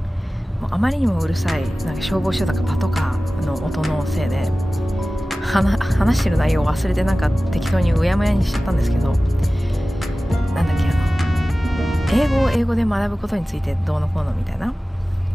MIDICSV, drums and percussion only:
0, 0, Header, 1, 2, 480
1, 0, Start_track
1, 0, Tempo, 588235
1, 735, Time_signature, 4, 2, 24, 8
1, 10243, End_track
2, 0, Start_track
2, 0, Title_t, "Drums"
2, 739, Note_on_c, 9, 69, 39
2, 821, Note_off_c, 9, 69, 0
2, 867, Note_on_c, 9, 69, 26
2, 949, Note_off_c, 9, 69, 0
2, 981, Note_on_c, 9, 69, 62
2, 1063, Note_off_c, 9, 69, 0
2, 1107, Note_on_c, 9, 69, 27
2, 1188, Note_off_c, 9, 69, 0
2, 1215, Note_on_c, 9, 39, 72
2, 1220, Note_on_c, 9, 69, 39
2, 1297, Note_off_c, 9, 39, 0
2, 1302, Note_off_c, 9, 69, 0
2, 1347, Note_on_c, 9, 69, 29
2, 1429, Note_off_c, 9, 69, 0
2, 1464, Note_on_c, 9, 69, 63
2, 1545, Note_off_c, 9, 69, 0
2, 1589, Note_on_c, 9, 69, 28
2, 1671, Note_off_c, 9, 69, 0
2, 1704, Note_on_c, 9, 69, 39
2, 1786, Note_off_c, 9, 69, 0
2, 1830, Note_on_c, 9, 69, 28
2, 1912, Note_off_c, 9, 69, 0
2, 1944, Note_on_c, 9, 69, 68
2, 2026, Note_off_c, 9, 69, 0
2, 2070, Note_on_c, 9, 69, 31
2, 2152, Note_off_c, 9, 69, 0
2, 2184, Note_on_c, 9, 69, 37
2, 2266, Note_off_c, 9, 69, 0
2, 2310, Note_on_c, 9, 69, 24
2, 2391, Note_off_c, 9, 69, 0
2, 2420, Note_on_c, 9, 39, 65
2, 2425, Note_on_c, 9, 69, 62
2, 2502, Note_off_c, 9, 39, 0
2, 2506, Note_off_c, 9, 69, 0
2, 2549, Note_on_c, 9, 69, 26
2, 2631, Note_off_c, 9, 69, 0
2, 2665, Note_on_c, 9, 69, 39
2, 2746, Note_off_c, 9, 69, 0
2, 2790, Note_on_c, 9, 69, 30
2, 2872, Note_off_c, 9, 69, 0
2, 2903, Note_on_c, 9, 69, 68
2, 2985, Note_off_c, 9, 69, 0
2, 3030, Note_on_c, 9, 69, 30
2, 3111, Note_off_c, 9, 69, 0
2, 3136, Note_on_c, 9, 39, 68
2, 3141, Note_on_c, 9, 69, 39
2, 3218, Note_off_c, 9, 39, 0
2, 3222, Note_off_c, 9, 69, 0
2, 3268, Note_on_c, 9, 69, 28
2, 3349, Note_off_c, 9, 69, 0
2, 3381, Note_on_c, 9, 69, 66
2, 3462, Note_off_c, 9, 69, 0
2, 3506, Note_on_c, 9, 69, 31
2, 3588, Note_off_c, 9, 69, 0
2, 3621, Note_on_c, 9, 69, 40
2, 3703, Note_off_c, 9, 69, 0
2, 3747, Note_on_c, 9, 69, 30
2, 3828, Note_off_c, 9, 69, 0
2, 3859, Note_on_c, 9, 69, 76
2, 3940, Note_off_c, 9, 69, 0
2, 3986, Note_on_c, 9, 69, 32
2, 4067, Note_off_c, 9, 69, 0
2, 4100, Note_on_c, 9, 69, 42
2, 4182, Note_off_c, 9, 69, 0
2, 4226, Note_on_c, 9, 69, 26
2, 4307, Note_off_c, 9, 69, 0
2, 4337, Note_on_c, 9, 39, 75
2, 4342, Note_on_c, 9, 69, 73
2, 4418, Note_off_c, 9, 39, 0
2, 4423, Note_off_c, 9, 69, 0
2, 4467, Note_on_c, 9, 69, 30
2, 4549, Note_off_c, 9, 69, 0
2, 4576, Note_on_c, 9, 36, 100
2, 4580, Note_on_c, 9, 69, 42
2, 4658, Note_off_c, 9, 36, 0
2, 4661, Note_off_c, 9, 69, 0
2, 4708, Note_on_c, 9, 69, 29
2, 4789, Note_off_c, 9, 69, 0
2, 4821, Note_on_c, 9, 69, 72
2, 4903, Note_off_c, 9, 69, 0
2, 4946, Note_on_c, 9, 69, 30
2, 5028, Note_off_c, 9, 69, 0
2, 5055, Note_on_c, 9, 39, 70
2, 5060, Note_on_c, 9, 69, 42
2, 5137, Note_off_c, 9, 39, 0
2, 5141, Note_off_c, 9, 69, 0
2, 5183, Note_on_c, 9, 69, 29
2, 5265, Note_off_c, 9, 69, 0
2, 5296, Note_on_c, 9, 69, 70
2, 5378, Note_off_c, 9, 69, 0
2, 5421, Note_on_c, 9, 36, 91
2, 5423, Note_on_c, 9, 69, 31
2, 5502, Note_off_c, 9, 36, 0
2, 5505, Note_off_c, 9, 69, 0
2, 5538, Note_on_c, 9, 69, 43
2, 5619, Note_off_c, 9, 69, 0
2, 5662, Note_on_c, 9, 69, 31
2, 5743, Note_off_c, 9, 69, 0
2, 5777, Note_on_c, 9, 69, 79
2, 5859, Note_off_c, 9, 69, 0
2, 5903, Note_on_c, 9, 69, 31
2, 5985, Note_off_c, 9, 69, 0
2, 6018, Note_on_c, 9, 69, 40
2, 6100, Note_off_c, 9, 69, 0
2, 6145, Note_on_c, 9, 69, 28
2, 6227, Note_off_c, 9, 69, 0
2, 6254, Note_on_c, 9, 39, 70
2, 6259, Note_on_c, 9, 69, 73
2, 6336, Note_off_c, 9, 39, 0
2, 6340, Note_off_c, 9, 69, 0
2, 6383, Note_on_c, 9, 69, 33
2, 6465, Note_off_c, 9, 69, 0
2, 6495, Note_on_c, 9, 36, 103
2, 6498, Note_on_c, 9, 69, 39
2, 6576, Note_off_c, 9, 36, 0
2, 6580, Note_off_c, 9, 69, 0
2, 6624, Note_on_c, 9, 69, 30
2, 6706, Note_off_c, 9, 69, 0
2, 6739, Note_on_c, 9, 69, 70
2, 6820, Note_off_c, 9, 69, 0
2, 6860, Note_on_c, 9, 36, 90
2, 6865, Note_on_c, 9, 69, 30
2, 6942, Note_off_c, 9, 36, 0
2, 6947, Note_off_c, 9, 69, 0
2, 6973, Note_on_c, 9, 39, 69
2, 6978, Note_on_c, 9, 69, 41
2, 7055, Note_off_c, 9, 39, 0
2, 7059, Note_off_c, 9, 69, 0
2, 7103, Note_on_c, 9, 69, 30
2, 7185, Note_off_c, 9, 69, 0
2, 7218, Note_on_c, 9, 69, 73
2, 7299, Note_off_c, 9, 69, 0
2, 7346, Note_on_c, 9, 69, 29
2, 7427, Note_off_c, 9, 69, 0
2, 7455, Note_on_c, 9, 36, 57
2, 7459, Note_on_c, 9, 69, 41
2, 7537, Note_off_c, 9, 36, 0
2, 7540, Note_off_c, 9, 69, 0
2, 7585, Note_on_c, 9, 69, 31
2, 7666, Note_off_c, 9, 69, 0
2, 7695, Note_on_c, 9, 36, 97
2, 7700, Note_on_c, 9, 69, 75
2, 7777, Note_off_c, 9, 36, 0
2, 7781, Note_off_c, 9, 69, 0
2, 7827, Note_on_c, 9, 69, 32
2, 7909, Note_off_c, 9, 69, 0
2, 7943, Note_on_c, 9, 69, 40
2, 8025, Note_off_c, 9, 69, 0
2, 8070, Note_on_c, 9, 69, 27
2, 8151, Note_off_c, 9, 69, 0
2, 8178, Note_on_c, 9, 39, 65
2, 8183, Note_on_c, 9, 69, 75
2, 8260, Note_off_c, 9, 39, 0
2, 8265, Note_off_c, 9, 69, 0
2, 8309, Note_on_c, 9, 69, 31
2, 8390, Note_off_c, 9, 69, 0
2, 8415, Note_on_c, 9, 36, 89
2, 8423, Note_on_c, 9, 69, 51
2, 8497, Note_off_c, 9, 36, 0
2, 8505, Note_off_c, 9, 69, 0
2, 8548, Note_on_c, 9, 69, 30
2, 8630, Note_off_c, 9, 69, 0
2, 8777, Note_on_c, 9, 64, 76
2, 8789, Note_on_c, 9, 69, 60
2, 8858, Note_off_c, 9, 64, 0
2, 8871, Note_off_c, 9, 69, 0
2, 8895, Note_on_c, 9, 36, 98
2, 8903, Note_on_c, 9, 69, 49
2, 8977, Note_off_c, 9, 36, 0
2, 8984, Note_off_c, 9, 69, 0
2, 9029, Note_on_c, 9, 69, 32
2, 9110, Note_off_c, 9, 69, 0
2, 9135, Note_on_c, 9, 64, 64
2, 9138, Note_on_c, 9, 39, 73
2, 9138, Note_on_c, 9, 63, 55
2, 9216, Note_off_c, 9, 64, 0
2, 9220, Note_off_c, 9, 39, 0
2, 9220, Note_off_c, 9, 63, 0
2, 9269, Note_on_c, 9, 69, 63
2, 9350, Note_off_c, 9, 69, 0
2, 9375, Note_on_c, 9, 36, 93
2, 9384, Note_on_c, 9, 69, 54
2, 9457, Note_off_c, 9, 36, 0
2, 9465, Note_off_c, 9, 69, 0
2, 9502, Note_on_c, 9, 63, 91
2, 9506, Note_on_c, 9, 69, 32
2, 9584, Note_off_c, 9, 63, 0
2, 9587, Note_off_c, 9, 69, 0
2, 9746, Note_on_c, 9, 69, 66
2, 9828, Note_off_c, 9, 69, 0
2, 9855, Note_on_c, 9, 36, 96
2, 9857, Note_on_c, 9, 39, 77
2, 9862, Note_on_c, 9, 69, 53
2, 9937, Note_off_c, 9, 36, 0
2, 9939, Note_off_c, 9, 39, 0
2, 9943, Note_off_c, 9, 69, 0
2, 9987, Note_on_c, 9, 69, 29
2, 10068, Note_off_c, 9, 69, 0
2, 10091, Note_on_c, 9, 63, 60
2, 10173, Note_off_c, 9, 63, 0
2, 10243, End_track
0, 0, End_of_file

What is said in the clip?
もうあまりにもうるさいなんか消防署だかパトカーの音のせいで話してる内容を忘れてなんか適当にうやむやにしちゃったんですけどなんだっけあの英語を英語で学ぶことについてどうのこうのみたいな